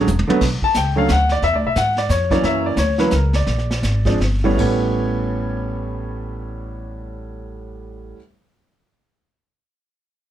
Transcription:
0.07 E1, hi-hat pedal, high tom
0.19 high tom
0.27 D3 F#3 A3 B3, muted upright bass stroke, high tom
0.41 B1, brush sweep, kick, snare, crash
0.62 A5, muted upright bass stroke, kick
0.74 C#2 G5, snare, hi-hat pedal
0.96 D3 F#3 A3 C#4 F5
1.08 D2 F#5, snare, hi-hat pedal
1.29 D5, snare
1.42 E2 E5, brush sweep, snare
1.53 D2 D5
1.65 B1 E5
1.76 G#2 F#5, snare, hi-hat pedal
1.97 D5, snare
2.09 F2 C#5, snare, hi-hat pedal
2.30 E3 F#3 A#3 C#4 D5, kick, snare
2.43 F#2 E5, brush sweep, snare
2.66 D5
2.77 D2 C#5, snare, hi-hat pedal
2.98 E3 F#3 A#3 C#4 B4, snare
3.11 C#2 A#4, snare, hi-hat pedal
3.33 D5, snare
3.46 A#1, brush sweep, snare
3.58 snare
3.71 snare
3.82 G#1, snare, hi-hat pedal
4.05 F3 G#3 C4 D4, kick, snare
4.20 G1, snare
4.44 A2 E3 G3 B3 C#4
4.57 A1 A2 G3 B3 C#4 C#5, kick, crash

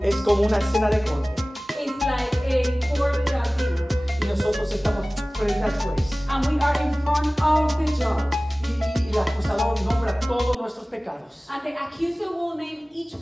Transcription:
Already playing: C2 D#5
0.11 C4, shaker
0.29 C2 C6, open hi-hat, shaker
0.43 D#5, shaker
0.49 shaker
0.53 shaker
0.61 C4, open hi-hat, shaker
0.74 G#5, shaker
0.92 kick, open hi-hat, shaker
1.06 C4, open hi-hat, shaker
1.24 D#5, shaker
1.38 C4, kick, shaker
1.55 C6, open hi-hat, shaker
1.69 D#5, cross-stick, open hi-hat, shaker
1.87 C4, shaker
2.00 G#1 G#5, shaker
2.18 open hi-hat, shaker
2.32 C#2 B4, kick, open hi-hat, shaker
2.50 B4, shaker
2.64 B4, shaker
2.81 F5, open hi-hat, shaker
2.95 B4, open hi-hat, shaker
3.13 B4, shaker
3.27 C#5, cross-stick, shaker
3.45 open hi-hat, shaker
3.58 B4, open hi-hat, shaker
3.76 B4, shaker
3.90 C#2 B4, kick, shaker
4.08 F5, open hi-hat
4.22 B4, cross-stick, open hi-hat, shaker
4.40 B4, kick, shaker
4.53 F#1 C#5, shaker
4.71 open hi-hat, shaker
4.85 C#4, kick, open hi-hat, shaker
5.03 F#5
5.10 shaker
5.17 C#4, shaker
5.35 F#1 C6, open hi-hat, shaker
5.49 F#5, open hi-hat, shaker
5.66 C#4, shaker
5.69 shaker
5.74 shaker
5.76 shaker
5.78 A5, shaker
5.80 shaker
5.98 kick, open hi-hat, shaker
6.12 C#4, open hi-hat, shaker
6.29 F#5, shaker
6.43 C#2 C#4, kick, shaker
6.61 C6, open hi-hat
6.75 F#5, cross-stick, open hi-hat, shaker
6.93 C#4, shaker
7.06 A5
7.15 shaker
7.24 open hi-hat, shaker
7.38 C#2 C#4, kick, open hi-hat, shaker
7.55 E5, shaker
7.69 C#4, shaker
7.87 C6, open hi-hat, shaker
8.01 E5, open hi-hat, shaker
8.18 C#4, shaker
8.32 G#5, cross-stick, shaker
8.50 open hi-hat, shaker
8.63 C#4, open hi-hat, shaker
8.81 E5, shaker
8.95 C#2 C#4, kick, shaker
9.13 C6, open hi-hat, shaker
9.27 E5, cross-stick, open hi-hat, shaker
9.44 C#4, kick, shaker
9.58 C2 G#5, shaker
9.76 open hi-hat, shaker
9.90 C4, kick, open hi-hat, shaker
10.07 D#5, shaker
10.21 C4, shaker
10.39 C2 C6, open hi-hat, shaker

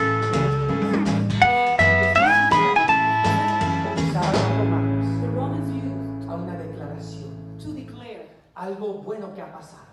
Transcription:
Already playing: A1 C#3 E3 A3 C#4 G#4 A4
0.21 snare
0.33 C#2 C#3 E3 A3 C#4 G#4, hi-hat pedal, ride
0.68 G#1 C#3 E3 A3 C#4 G#4
0.82 high tom
0.93 high tom
1.05 A1 C#3 E3 A3 C#4 G#4, snare, hi-hat pedal
1.30 kick, crash
1.41 E2 E3 G#3 B3 E4 G#4 F#5
1.66 ride
1.78 F#2 E3 G#3 B3 E4 G#4 E5, snare, hi-hat pedal, ride
2.03 ride
2.14 G#2 E3 G#3 B3 E4 G#4 G#5, ride
2.50 B2 E3 G#3 B3 E4 G#4 B5, snare, hi-hat pedal, ride
2.76 E4 G#5, ride
2.87 A2 C#3 E3 A3 C#4 E4 G#4 A5, ride
3.23 G#2 C#3 E3 A3 C#4 E4 G#4 A4, snare, hi-hat pedal, ride
3.48 ride
3.60 F#2 C#3 E3 A3 C#4 G#4, ride
3.83 A3 C#4 E4 G#4 A4
3.96 E2 C#3 E3 A3 C#4 G#4, hi-hat pedal, mid tom
4.09 mid tom
4.21 snare
4.32 A1 A2 C#3 E3 A3 C#4 G#4 B4, snare, splash

